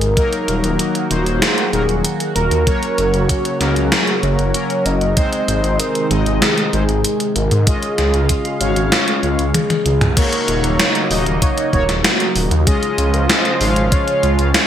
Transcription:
Already playing: analog synth pad C3 D#3 G#3 D#4, soft synth lead A#4
0.01 detuned saw bass G#1, closed hi-hat
0.17 analog synth pad D#3 F#3 A#3 F#4, analog polysynth F#3 A#3 D#4 A#4, kick, closed hi-hat
0.33 closed hi-hat
0.48 detuned saw bass D#1, closed hi-hat
0.64 detuned saw bass D#1, closed hi-hat
0.79 soft synth lead F#4, closed hi-hat
0.95 closed hi-hat
1.11 detuned saw bass D#1, analog polysynth F#3 A#3 D#4 C5, closed hi-hat
1.26 detuned saw bass D#1, closed hi-hat
1.42 soft synth lead G#4, snare, closed hi-hat
1.58 closed hi-hat
1.73 detuned saw bass D#1, analog polysynth F#3 A#3 D#4 A#4, soft synth lead G#4, closed hi-hat
1.89 detuned saw bass D#1, closed hi-hat
2.05 closed hi-hat
2.20 closed hi-hat
2.35 detuned saw bass D#1, soft synth lead A#4, closed hi-hat
2.51 detuned saw bass D#2, closed hi-hat
2.67 analog synth pad C#3 F#3, analog polysynth F#3 A#3 C#4 C#5, kick, closed hi-hat
2.83 closed hi-hat
2.98 detuned saw bass F#1, closed hi-hat
3.14 detuned saw bass F#1, closed hi-hat
3.29 soft synth lead F#4, kick, closed hi-hat
3.45 closed hi-hat
3.61 detuned saw bass C#2, analog polysynth F#3 A#3 C#4 A#4, snare, closed hi-hat
3.76 detuned saw bass C#2, closed hi-hat
3.92 soft synth lead G#4, snare, closed hi-hat
4.07 closed hi-hat
4.23 detuned saw bass F#1, soft synth lead C#5, closed hi-hat
4.39 detuned saw bass F#1, closed hi-hat
4.54 analog polysynth F#3 A#3 C#4 A#4, closed hi-hat
4.70 closed hi-hat
4.85 detuned saw bass F#1, soft synth lead D#5, closed hi-hat
5.01 detuned saw bass F#1, closed hi-hat
5.17 analog synth pad C3 D#3 G#3 D#4, analog polysynth G#3 C4 D#4 C5, kick, closed hi-hat
5.33 closed hi-hat
5.48 detuned saw bass G#1, closed hi-hat
5.64 detuned saw bass G#1, closed hi-hat
5.79 soft synth lead A#4, closed hi-hat
5.95 closed hi-hat
6.11 detuned saw bass G#1, analog polysynth G#3 C4 D#4 D#5, soft synth lead G#4, closed hi-hat
6.26 detuned saw bass G#1, closed hi-hat
6.42 snare, closed hi-hat
6.58 closed hi-hat
6.73 detuned saw bass G#1, analog polysynth G#3 C4 D#4 C5, soft synth lead G#4, closed hi-hat
6.89 detuned saw bass G#1, closed hi-hat
7.04 closed hi-hat
7.20 closed hi-hat
7.36 detuned saw bass G#1, soft synth lead A#4, closed hi-hat
7.51 detuned saw bass G#2, closed hi-hat
7.67 analog synth pad C#3 F5, analog polysynth G#3 C#4 F4 D#5, soft synth lead G#4, kick, closed hi-hat
7.83 closed hi-hat
7.98 detuned saw bass C#2, snare, closed hi-hat
8.14 detuned saw bass C#2, closed hi-hat
8.29 kick, closed hi-hat
8.45 closed hi-hat
8.61 detuned saw bass G#1, analog polysynth G#3 C#4 C#5 F5, soft synth lead F#4, closed hi-hat
8.76 detuned saw bass G#1, closed hi-hat
8.92 soft synth lead F4, snare, closed hi-hat
9.08 closed hi-hat
9.23 detuned saw bass C#2, closed hi-hat
9.39 detuned saw bass C#2, closed hi-hat
9.54 soft synth lead G#4, closed hi-hat, high tom
9.70 closed hi-hat, high tom
9.86 detuned saw bass C#2, closed hi-hat
10.01 detuned saw bass C#2, closed hi-hat, mid tom
10.17 analog synth pad C#3 F#3 A#3 D#4, analog polysynth A#3 D#4 F#4 C#5, soft synth lead A#4, kick, closed hi-hat, crash
10.33 closed hi-hat
10.48 detuned saw bass D#1, closed hi-hat
10.64 detuned saw bass D#1, soft synth lead C#5, closed hi-hat
10.79 snare, closed hi-hat
10.95 closed hi-hat
11.11 detuned saw bass D#1, analog polysynth A#3 D#4 F#4 D#5, soft synth lead D#5, open hi-hat
11.26 detuned saw bass D#1, closed hi-hat
11.42 soft synth lead C#5, kick, closed hi-hat
11.58 closed hi-hat
11.73 detuned saw bass D#1, analog polysynth A#3 D#4 F#4 C#5, soft synth lead C#5, kick, closed hi-hat
11.89 detuned saw bass D#1, snare, closed hi-hat
12.04 soft synth lead F#4, snare, closed hi-hat
12.20 closed hi-hat
12.36 detuned saw bass D#1, open hi-hat
12.51 detuned saw bass D#2, closed hi-hat
12.67 analog synth pad C#3 F3 G#3 F4, analog polysynth G#3 C#4 F4 D#5, soft synth lead G#4, kick, closed hi-hat
12.83 closed hi-hat
12.98 detuned saw bass C#2, closed hi-hat
13.14 detuned saw bass C#2, soft synth lead C5, closed hi-hat
13.29 snare, closed hi-hat
13.45 closed hi-hat
13.61 detuned saw bass G#1, analog polysynth G#3 C#4 F4 F5, open hi-hat
13.76 detuned saw bass G#1, closed hi-hat
13.92 soft synth lead C#5, kick, closed hi-hat
14.08 closed hi-hat
14.23 detuned saw bass C#2, closed hi-hat
14.39 detuned saw bass C#2, closed hi-hat
14.54 analog polysynth G#3 C#4 F4 C#5, soft synth lead G#4, snare, closed hi-hat

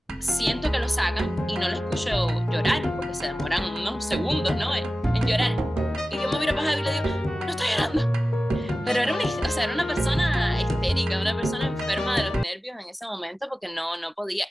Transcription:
0.09 upright bass F1, high conga, high timbale, claves
0.28 grand piano F3 F4 F5, high conga, high timbale
0.46 high conga, low timbale
0.65 upright bass C#2, grand piano G#3 G#4 B4, high timbale, claves
0.83 high conga, high timbale
1.02 grand piano G#3 G#4 B4, high conga
1.19 upright bass F2, high conga, high timbale, low timbale, claves
1.37 grand piano G#3 G#4 C5, high conga
1.56 grand piano F3 F4 F5, high conga, high timbale, claves
1.75 grand piano G#3 G#4 C5, high conga
1.92 high conga, high timbale, low timbale
2.11 upright bass A#1, grand piano F3 F4 F5, high conga
2.29 high conga, high timbale, claves
2.48 grand piano G#3 G#4 A#4, high conga
2.65 upright bass F1, high conga, high timbale, low timbale
2.83 grand piano F3 F4 F5, high conga, high timbale
3.02 high conga, high timbale, claves
3.20 grand piano F3 F4 F5, high conga, high timbale
3.39 high conga, low timbale
3.57 upright bass C#2, grand piano G#3 G#4 B4, high timbale, claves
3.76 high conga, high timbale
3.94 grand piano G#3 G#4 B4, high conga
4.12 upright bass F2, high conga, high timbale, low timbale, claves
4.30 grand piano G#3 G#4 C5, high conga
4.48 grand piano F3 F4 F5, high conga, high timbale, claves
4.67 grand piano G#3 G#4 C5
4.85 high timbale, low timbale
5.03 upright bass A#1, grand piano F3 F4 F5, low conga
5.21 low conga, high timbale, claves
5.40 grand piano G#3 G#4 A#4, high timbale
5.58 upright bass D#2, low conga, high timbale
5.76 grand piano D#3 D#4 D#5, low conga, low timbale
5.95 trumpet D#5, high conga, high timbale, claves
6.13 grand piano G3 G4 A#4, trumpet D5, high conga, high timbale
6.32 grand piano D#3 D#4 D#5, high conga, low timbale
6.49 upright bass G2, grand piano G3 G4 A#4, high timbale, claves
6.54 trumpet C5
6.68 trumpet A#4, high conga, high timbale
6.86 grand piano D#3 D#4 D#5, high conga
7.04 upright bass F#2, grand piano A#3 G4 A#4, high conga, high timbale, low timbale, claves
7.24 trumpet F#4, high conga
7.40 grand piano F#3 F#4 F#5, high conga, high timbale, claves
7.59 grand piano A#3 A#4 C#5, high conga
7.78 high conga, high timbale, low timbale
7.96 upright bass A#2, grand piano A#3 A#4 C#5, high conga
8.14 high conga, high timbale, claves
8.32 grand piano A#3 A#4 C#5, high conga
8.50 upright bass G#2, high conga, high timbale, low timbale
8.68 grand piano F3 F4 F5, high conga, high timbale
8.87 trumpet D#5, high conga, high timbale, claves
9.05 grand piano G#3 G#4 C5, trumpet D5, high conga, high timbale
9.23 grand piano F3 F4 F5, high conga, low timbale
9.42 upright bass D#2, grand piano G#3 G#4 C5, trumpet C5, high timbale, claves
9.61 trumpet A#4, high conga, high timbale
9.79 grand piano F3 F4 F5, high conga
9.97 upright bass A#1, grand piano G#3 G#4 C5, high conga, high timbale, low timbale, claves
10.15 trumpet G#4, high conga
10.34 grand piano F3 F4 F5, high conga, high timbale, claves
10.52 grand piano G#3 G#4 A#4, high conga
10.70 high conga, high timbale, low timbale
10.88 upright bass F2, grand piano G#3 G#4 A#4, high conga
11.07 high conga, high timbale, claves
11.25 grand piano G#3 G#4 A#4, high conga
11.43 upright bass D#2, high conga, high timbale, low timbale
11.61 grand piano D#3 D#4 D#5, high conga, high timbale
11.79 trumpet D#5, high conga, high timbale, claves
11.97 grand piano G3 G4 A#4, trumpet D5, high conga, high timbale
12.16 grand piano D#3 D#4 D#5, high conga, low timbale
12.34 upright bass A#1, grand piano G3 G4 A#4, trumpet C5, high timbale, claves

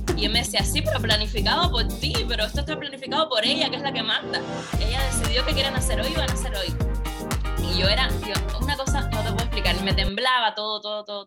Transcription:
0.08 synth arpeggio sound D#3, analog polysynth F3 G#3 A#3 D#4 G4, kick, clap, closed hi-hat, tambourine, shaker
0.21 synth arpeggio sound G3, closed hi-hat, tambourine, shaker
0.34 fingered electric bass D#2, synth arpeggio sound G3, open hi-hat, tambourine, shaker
0.46 synth arpeggio sound G#3, closed hi-hat, tambourine, shaker
0.59 fingered electric bass G1, synth arpeggio sound D3, analog polysynth F3 G3 A#3 D4 G4, kick, closed hi-hat, tambourine, shaker
0.72 synth arpeggio sound F3, closed hi-hat, tambourine, shaker
0.85 synth arpeggio sound G3, open hi-hat, tambourine, shaker
0.99 analog polysynth F3 G3 A#3 D4 G4, synth arpeggio sound A#3, closed hi-hat, tambourine, shaker
1.11 synth arpeggio sound D3, kick, clap, closed hi-hat, tambourine, shaker
1.25 synth arpeggio sound G3, closed hi-hat, tambourine, shaker
1.37 fingered electric bass G1, analog polysynth F3 G3 A#3 D4 G4, synth arpeggio sound G3, open hi-hat, tambourine, shaker
1.51 synth arpeggio sound A#3, closed hi-hat, tambourine, shaker
1.63 fingered electric bass D2, kick, closed hi-hat, tambourine, shaker
1.76 fingered electric bass G1, analog polysynth F3 G3 A#3 D4 G4, synth arpeggio sound F3, closed hi-hat, tambourine, shaker
1.89 synth arpeggio sound G3, open hi-hat, tambourine, shaker
2.02 fingered electric bass D2, synth arpeggio sound A#3, closed hi-hat, tambourine, shaker
2.14 synth arpeggio sound D3, analog polysynth F3 G3 A#3 D4 G4, kick, clap, closed hi-hat, tambourine, shaker
2.28 synth arpeggio sound G3, closed hi-hat, tambourine, shaker
2.40 synth arpeggio sound G3, open hi-hat, tambourine, shaker
2.54 fingered electric bass C2, synth arpeggio sound A#3, closed hi-hat, tambourine, shaker
2.66 analog polysynth E3 A#3 C4 D4 G4
3.06 analog polysynth E3 A#3 C4 D4 G4
3.44 analog polysynth E3 A#3 C4 D4 G4
3.70 reverse cymbal
3.83 analog polysynth E3 A#3 C4 D4 G4
4.21 analog polysynth E3 A#3 C4 D4 G4
4.35 analog polysynth E3 A#3 C4 D4 G4
4.47 analog polysynth E3 A#3 C4 D4 G4
4.73 fingered electric bass F1, analog polysynth F3 G#3 A#3 D#4 G4, analog synth lead F5, kick, closed hi-hat, crash, downlifter, shaker
4.87 closed hi-hat, shaker
4.99 clean electric guitar D#4 G4 G#4 A#4, open hi-hat, shaker
5.12 analog polysynth F3 G#3 A#3 D#4 G4, closed hi-hat, shaker
5.25 analog synth lead D5, muted clean electric guitar stroke, kick, clap, closed hi-hat, shaker
5.38 clean electric guitar D#4 G4 G#4 A#4, closed hi-hat, shaker
5.50 fingered electric bass F1, analog polysynth F3 G#3 A#3 D#4 G5, open hi-hat, shaker
5.64 muted clean electric guitar stroke, closed hi-hat, shaker
5.76 fingered electric bass C2, analog synth lead C5, kick, closed hi-hat, shaker
5.90 fingered electric bass F1, analog polysynth F3 G#3 A#3 D#4 G4, closed hi-hat, shaker
6.02 analog synth lead C5, open hi-hat, shaker
6.16 fingered electric bass C2, clean electric guitar D#4 G4 G#4 A#4, closed hi-hat, shaker
6.28 analog polysynth F3 G#3 A#3 D#4 G4, kick, clap, closed hi-hat, shaker
6.42 muted clean electric guitar stroke, closed hi-hat, shaker
6.54 analog synth lead A#4, muted clean electric guitar stroke, open hi-hat, shaker
6.68 fingered electric bass A#1, closed hi-hat, shaker
6.80 analog polysynth F3 G#3 A#3 D#4 G4, kick, closed hi-hat, shaker
6.94 closed hi-hat, shaker
7.05 clean electric guitar D#4 G4 G#4 A#4, open hi-hat, shaker
7.19 analog polysynth F3 G#3 A#3 D#4 G4, closed hi-hat, shaker
7.32 muted clean electric guitar stroke, kick, clap, closed hi-hat, shaker
7.45 clean electric guitar D#4 G4 G#4 A#4, closed hi-hat, shaker
7.57 fingered electric bass F1, analog polysynth F3 G#3 A#3 D#4, clean electric guitar G#5, open hi-hat, shaker
7.71 muted clean electric guitar stroke, closed hi-hat, shaker
7.84 fingered electric bass C2, clean electric guitar F5, kick, closed hi-hat, shaker
7.97 analog polysynth F3 G#3 A#3 D#4 G4, closed hi-hat, shaker
8.09 fingered electric bass F1, open hi-hat, shaker
8.22 clean electric guitar D#4 G4 G#4 A#4 D#5, closed hi-hat, shaker
8.35 analog polysynth F3 G#3 A#3 D#4 G4, clean electric guitar D5, kick, clap, closed hi-hat, shaker
8.48 muted clean electric guitar stroke, clap, closed hi-hat, shaker
8.61 fingered electric bass D#2, clean electric guitar C5, muted clean electric guitar stroke, open hi-hat, shaker
8.75 closed hi-hat, shaker
8.86 fingered electric bass G1, analog polysynth F3 G3 A#3 D4 G4, analog synth lead F5, kick, closed hi-hat, shaker
9.01 closed hi-hat, shaker
9.12 clean electric guitar D4 F4 G4 A#4, open hi-hat, shaker
9.26 analog polysynth F3 G3 A#3 D4 G4, closed hi-hat, shaker
9.39 analog synth lead D5, kick, clap, closed hi-hat, shaker
9.52 clean electric guitar D4 F4 G4 A#4, closed hi-hat, shaker
9.64 fingered electric bass G1, analog polysynth F3 G3 A#3 D4 G4, open hi-hat, shaker
9.78 muted clean electric guitar stroke, closed hi-hat, shaker
9.90 fingered electric bass D2, analog synth lead C5, kick, closed hi-hat, shaker
10.04 fingered electric bass G1, analog polysynth F3 G3 A#3 D4 G4, closed hi-hat, shaker

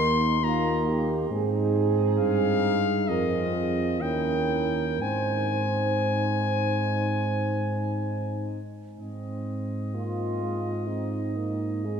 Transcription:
Already playing: tuba D#2, trombone A#3, trombone section D#4, french horn section A#4, cornet C6
0.42 trombone A#3, trombone section D#4, french horn section F4, cornet A#5
0.87 french horn section G4
1.29 tuba G#2, trombone C4, trombone section D#4, french horn section G#4
2.18 tuba G2, cornet F5
3.08 tuba F2, trombone C4, trombone section F4, french horn section A#4, cornet D#5
3.54 french horn section G#4
4.00 tuba D#2, trombone C#4, trombone section E4, french horn section A#4, cornet G5
4.99 tuba G#2, trombone C4, trombone section D#4, french horn section C5, cornet G#5
8.98 tuba G#2, trombone section C4, trombone C4, cornet D#5
9.95 trombone A#3, french horn section F4
10.41 trombone G#3
10.86 trombone C4, french horn section D#4
11.37 trombone A#3
11.84 trombone G#3, french horn section G#4

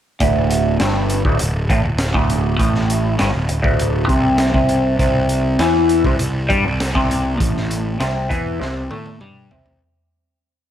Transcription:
0.20 picked electric bass D1, clean electric guitar D2, kick, closed hi-hat
0.51 closed hi-hat
0.80 picked electric bass G1, clean electric guitar G2, snare, closed hi-hat
1.10 closed hi-hat
1.25 picked electric bass D1, clean electric guitar D2, kick
1.39 picked electric bass D1, clean electric guitar D2, closed hi-hat
1.70 picked electric bass A1, clean electric guitar A2, kick, closed hi-hat
1.85 picked electric bass D1, clean electric guitar D2
1.98 snare, closed hi-hat
2.14 picked electric bass D1, clean electric guitar D2, kick
2.30 closed hi-hat
2.59 picked electric bass A1, clean electric guitar A2, kick, closed hi-hat
2.75 snare
2.90 closed hi-hat
3.19 picked electric bass G1, clean electric guitar G2, snare, closed hi-hat
3.34 picked electric bass D1, clean electric guitar D2
3.49 picked electric bass D1, clean electric guitar D2, closed hi-hat
3.62 picked electric bass D1, clean electric guitar D2, kick
3.79 closed hi-hat
4.08 picked electric bass C2, clean electric guitar C3, kick, closed hi-hat
4.38 snare, closed hi-hat
4.54 picked electric bass C2, clean electric guitar C3, kick
4.69 closed hi-hat
4.99 picked electric bass C2, clean electric guitar C3, kick, closed hi-hat
5.29 closed hi-hat
5.59 picked electric bass E2, clean electric guitar E3, snare, closed hi-hat
5.89 closed hi-hat
6.04 picked electric bass C2, clean electric guitar C3, kick
6.19 picked electric bass C2, clean electric guitar C3, closed hi-hat
6.49 picked electric bass G2, clean electric guitar G3, kick, closed hi-hat
6.65 picked electric bass C2, clean electric guitar C3
6.80 snare, closed hi-hat
6.95 picked electric bass C2, clean electric guitar C3, kick
7.11 closed hi-hat
7.38 picked electric bass A1, clean electric guitar A2, kick, closed hi-hat
7.57 snare
7.71 closed hi-hat
8.00 picked electric bass C2, clean electric guitar C3, snare, closed hi-hat
8.29 picked electric bass E2, clean electric guitar E3, kick, closed hi-hat
8.60 picked electric bass C2, clean electric guitar C3, snare
8.91 picked electric bass A2, clean electric guitar A3, high tom
9.06 high tom
9.21 picked electric bass G2, clean electric guitar G3, mid tom
9.51 picked electric bass C2, clean electric guitar C3, floor tom
9.66 floor tom

